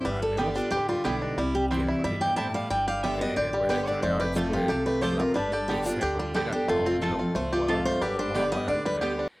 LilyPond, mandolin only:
\new Staff \with { instrumentName = "Mandolin" } { \time 4/4 \key g \mixolydian \tempo 4 = 181 r4 <b g' d'' g''>8 r4. <b g' d'' g''>8 r8 | r4 <c' e' c'' g''>8 r4. <c' e' c'' g''>8 r8 | r4 <b g' d'' g''>8 r4. <b g' d'' g''>8 r8 | r4 <a f' c'' a''>8 r4. <a f' c'' a''>8 r8 |
r4 <b g' d'' g''>8 r4. <b g' d'' g''>8 r8 | r4 <a f' c'' a''>8 r4. <a f' c'' a''>8 r8 | r4 <b g' d'' g''>8 r4. <b g' d'' g''>8 r8 | }